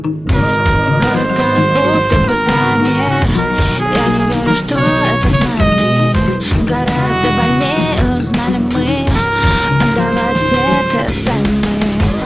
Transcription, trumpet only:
X:1
M:4/4
L:1/16
Q:"Swing 16ths" 1/4=109
K:Ebdor
V:1 name="Trumpet"
z2 B6 c8 | B6 G2 B3 A3 A2 | B2 d4 d2 e4 c2 z2 | z2 G8 z6 |
z2 B6 c8 |]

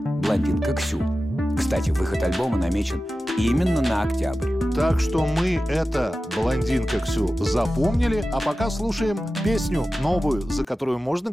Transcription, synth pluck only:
X:1
M:4/4
L:1/8
Q:1/4=158
K:Em
V:1 name="Synth pluck"
[D,A,Dd] A, D d2 A,2 D | C E G e2 E2 G | C E G e2 E2 G | B, E A e2 E2 A |
B, E A e2 E2 A | E, G, D e2 G,2 D | E, G, D e2 G,2 D |]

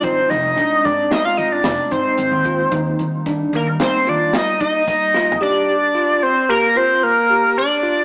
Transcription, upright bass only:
X:1
M:5/4
L:1/16
Q:1/4=112
K:Fdor
V:1 name="Upright bass" clef=bass
A,,,2 F,,,2 z2 A,,2 z2 A,,2 F,,, z A,, z A,,, E,,3 | E,,2 E,4 E,2 z2 E,2 z8 | z16 z4 |]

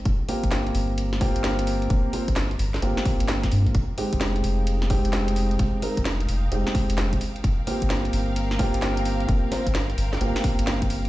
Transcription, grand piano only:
X:1
M:4/4
L:1/16
Q:"Swing 16ths" 1/4=130
K:Cphr
V:1 name="Grand piano"
z2 [B,CFG]8 [B,CFG]6- | [B,CFG]2 [B,CFc] z4 z [B,CFG]8 | z2 [A,CEG]8 [A,CEG]6- | [A,CEG]2 [A,CEB] z4 z [A,CEG]6 z2 |
z2 [B,CFG]8 [B,CFG]6- | [B,CFG]2 [B,CFc] z4 z [B,CFG]8 |]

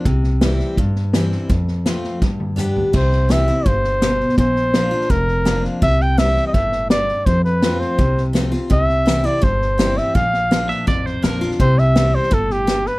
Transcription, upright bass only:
X:1
M:4/4
L:1/8
Q:1/4=166
K:C
V:1 name="Upright bass" clef=bass
C,,4 G,,4 | F,,4 G,,4 | C,,4 G,,,4 | _B,,,4 F,,,4 |
C,,4 G,,,4 | F,,4 C,,4 | C,,4 G,,,4 | _B,,,4 A,,,2 B,,,2 |
C,,4 G,,,4 |]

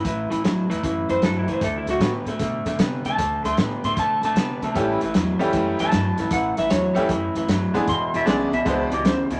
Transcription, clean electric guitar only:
X:1
M:4/4
L:1/8
Q:"Swing" 1/4=153
K:Amix
V:1 name="Clean electric guitar" clef=bass
[A,,E,] [A,,E,] [A,,F,] [A,,E,] [A,,E,] [A,,E,] [A,,F,] [A,,E,] | [D,A,] [D,A,] [D,B,] [D,A,] [D,A,] [D,A,] [D,B,] [D,A,] | [D,A,] [D,A,] [D,B,] [D,A,] [D,A,] [D,A,] [D,B,] [D,A,] | [A,,E,] [A,,E,] [A,,F,] [A,,E,] [A,,E,] [A,,E,] [A,,F,] [A,,E,] |
[A,,E,] [A,,E,] [A,,F,] [A,,E,] [A,,E,] [A,,E,] [A,,F,] [A,,E,] | [E,,B,,] [E,,B,,] [E,,C,] [E,,B,,] [E,,B,,] [E,,B,,] [E,,C,] [E,,B,,] |]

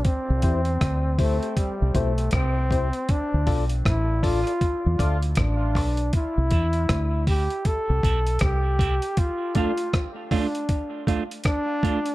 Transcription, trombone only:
X:1
M:4/4
L:1/8
Q:"Swing 16ths" 1/4=79
K:C
V:1 name="Trombone"
C3 A, G, A, C2 | D z E F2 z D2 | E3 G A2 G2 | F F z D2 z D2 |]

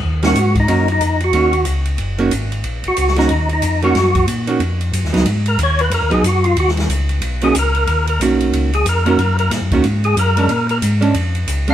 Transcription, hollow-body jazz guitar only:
X:1
M:4/4
L:1/8
Q:"Swing" 1/4=184
K:Ebm
V:1 name="Hollow-body jazz guitar"
z [E,B,DG] z2 [E,B,DG] z3 | [E,B,DG] z4 [E,B,DG] z2 | z3 [E,B,DG] z3 [E,B,DG] | z3 [E,B,DG] z3 [G,CE] |
z4 z [G,CE] z2 | z4 z [E,B,DG] z2 | z2 [E,B,DG]3 z2 [E,B,DG] | z3 [E,B,DG] z3 [A,D=D] |
z3 [A,^C=D] z3 [A,CD] |]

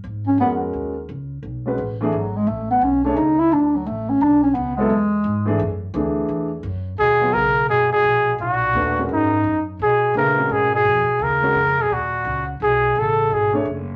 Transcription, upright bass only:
X:1
M:4/4
L:1/8
Q:"Swing" 1/4=172
K:Blyd
V:1 name="Upright bass" clef=bass
G,,2 E,,2 D,,2 C,,2 | B,,,2 =A,,,2 G,,,2 A,,,2 | B,,,2 C,,2 =D,,2 =A,,,2 | B,,,2 C,,2 =E,,2 G,,2 |
F,,2 =D,,2 =E,,2 F,,2 | D,,2 B,,,2 F,,,2 A,,,2 | B,,,2 D,,2 G,,2 F,,2 | B,,2 A,,2 G,,2 E,, z |
D,,2 E,,2 D,,2 C,,2 | B,,,2 =A,,,2 G,,,2 F,,,2 |]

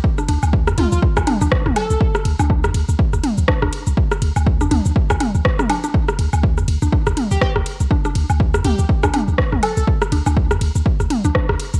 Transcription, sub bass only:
X:1
M:4/4
L:1/16
Q:"Swing 16ths" 1/4=122
K:Dm
V:1 name="Sub bass" clef=bass
z2 D,, D,,2 F,, D,, D,, z D,, z D,, z D,, z C,, | z2 D,, D,,2 F,, D,, D,, z D,, z D,, z D,, z C,, | z2 D,, D,,2 F,, D,, D,, z D,, z D,, z4 | z2 D,, D,,2 F,, D,, D,, z D,, z D,, z D,, z C,, |
z2 D,, D,,2 F,, D,, D,, z D,, z D,, z D,, z C,, | z2 D,, D,,2 F,, D,, D,, z D,, z D,, z D,, z C,, |]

